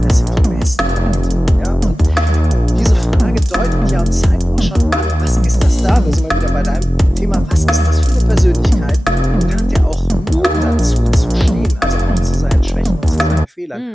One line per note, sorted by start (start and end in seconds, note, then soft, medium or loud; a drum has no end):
0.03 mid tom soft
0.03 open hi-hat medium
0.10 0.61 A#1 loud
0.10 kick loud
0.10 closed hi-hat medium
0.27 closed hi-hat medium
0.37 kick loud
0.44 closed hi-hat medium
0.44 mid tom medium
0.61 kick medium
0.61 open hi-hat medium
0.67 closed hi-hat medium
0.79 0.95 F1 medium
0.79 snare loud
0.79 closed hi-hat medium
0.89 open hi-hat medium
0.96 1.91 F1 medium
0.96 closed hi-hat soft
1.06 mid tom medium
1.13 closed hi-hat medium
1.23 open hi-hat medium
1.30 closed hi-hat medium
1.48 kick loud
1.48 closed hi-hat medium
1.65 closed hi-hat medium
1.82 closed hi-hat medium
1.82 mid tom medium
1.99 2.52 D#2 medium
1.99 kick medium
1.99 open hi-hat medium
2.05 closed hi-hat medium
2.17 snare loud
2.17 closed hi-hat medium
2.27 mid tom medium
2.27 open hi-hat medium
2.34 closed hi-hat soft
2.44 open hi-hat soft
2.51 2.85 A#1 loud
2.51 closed hi-hat medium
2.68 closed hi-hat medium
2.78 mid tom soft
2.78 open hi-hat medium
2.86 3.37 A#1 loud
2.86 kick loud
2.86 closed hi-hat medium
3.03 closed hi-hat medium
3.13 kick loud
3.20 closed hi-hat medium
3.20 mid tom medium
3.37 kick medium
3.37 open hi-hat medium
3.42 closed hi-hat medium
3.46 closed hi-hat soft
3.49 closed hi-hat soft
3.51 closed hi-hat soft
3.53 3.71 F1 medium
3.53 snare loud
3.53 closed hi-hat soft
3.53 closed hi-hat medium
3.56 closed hi-hat soft
3.65 open hi-hat medium
3.72 4.67 F1 medium
3.72 closed hi-hat soft
3.82 mid tom medium
3.89 closed hi-hat medium
3.99 open hi-hat medium
4.06 closed hi-hat medium
4.23 kick loud
4.23 closed hi-hat medium
4.41 closed hi-hat medium
4.58 closed hi-hat medium
4.58 mid tom medium
4.75 5.28 D#2 medium
4.75 kick medium
4.75 open hi-hat medium
4.80 closed hi-hat medium
4.92 snare loud
4.92 closed hi-hat medium
5.03 open hi-hat medium
5.10 closed hi-hat soft
5.20 open hi-hat soft
5.27 5.61 A#1 loud
5.27 closed hi-hat medium
5.37 mid tom medium
5.44 closed hi-hat medium
5.54 mid tom soft
5.54 open hi-hat medium
5.61 6.12 A#1 loud
5.61 kick loud
5.61 closed hi-hat medium
5.61 crash medium
5.79 closed hi-hat medium
5.89 kick loud
5.96 closed hi-hat medium
5.96 mid tom medium
6.13 kick medium
6.13 open hi-hat medium
6.18 closed hi-hat medium
6.30 6.47 F1 medium
6.30 snare loud
6.30 closed hi-hat medium
6.41 open hi-hat medium
6.48 7.43 F1 medium
6.48 closed hi-hat soft
6.65 closed hi-hat medium
6.75 open hi-hat medium
6.82 closed hi-hat medium
6.99 kick loud
6.99 closed hi-hat medium
7.17 closed hi-hat medium
7.34 closed hi-hat medium
7.34 mid tom medium
7.51 8.04 D#2 medium
7.51 kick medium
7.51 open hi-hat medium
7.56 closed hi-hat medium
7.68 snare loud
7.68 closed hi-hat medium
7.78 mid tom medium
7.78 open hi-hat medium
7.86 closed hi-hat soft
7.96 open hi-hat soft
8.03 8.36 A#1 loud
8.03 closed hi-hat medium
8.06 closed hi-hat medium
8.09 closed hi-hat medium
8.12 closed hi-hat soft
8.14 closed hi-hat soft
8.16 closed hi-hat soft
8.18 closed hi-hat soft
8.20 closed hi-hat medium
8.30 mid tom soft
8.30 open hi-hat medium
8.37 8.88 A#1 loud
8.37 kick loud
8.37 closed hi-hat medium
8.55 closed hi-hat medium
8.65 kick loud
8.72 closed hi-hat medium
8.72 mid tom medium
8.89 kick medium
8.89 open hi-hat medium
8.94 closed hi-hat medium
9.06 9.22 F1 medium
9.06 snare loud
9.06 closed hi-hat medium
9.17 open hi-hat medium
9.23 10.19 F1 medium
9.23 closed hi-hat soft
9.34 mid tom medium
9.41 closed hi-hat medium
9.51 open hi-hat medium
9.58 closed hi-hat medium
9.75 kick loud
9.75 closed hi-hat medium
9.93 closed hi-hat medium
10.10 closed hi-hat medium
10.10 mid tom medium
10.27 10.78 D#2 loud
10.27 kick medium
10.27 open hi-hat medium
10.32 closed hi-hat medium
10.45 snare loud
10.45 closed hi-hat medium
10.55 mid tom medium
10.55 open hi-hat medium
10.62 closed hi-hat soft
10.72 open hi-hat soft
10.79 11.12 A#1 loud
10.79 closed hi-hat medium
10.96 closed hi-hat medium
11.06 mid tom soft
11.06 open hi-hat medium
11.13 11.64 A#1 loud
11.13 kick loud
11.13 closed hi-hat medium
11.30 closed hi-hat medium
11.41 kick loud
11.48 closed hi-hat medium
11.48 mid tom medium
11.65 kick medium
11.65 open hi-hat medium
11.70 closed hi-hat medium
11.82 11.98 F1 medium
11.82 snare loud
11.82 closed hi-hat medium
11.92 open hi-hat medium
11.99 12.95 F1 medium
11.99 closed hi-hat soft
12.10 mid tom medium
12.17 closed hi-hat medium
12.27 open hi-hat medium
12.34 closed hi-hat medium
12.51 kick loud
12.51 closed hi-hat medium
12.68 closed hi-hat medium
12.85 closed hi-hat medium
12.85 mid tom medium
13.03 13.46 D#2 medium
13.03 kick medium
13.03 open hi-hat soft
13.06 closed hi-hat medium
13.06 open hi-hat soft
13.09 open hi-hat soft
13.13 open hi-hat soft
13.13 open hi-hat medium
13.18 snare loud
13.18 closed hi-hat medium
13.18 open hi-hat medium
13.30 mid tom medium
13.30 open hi-hat medium
13.37 closed hi-hat soft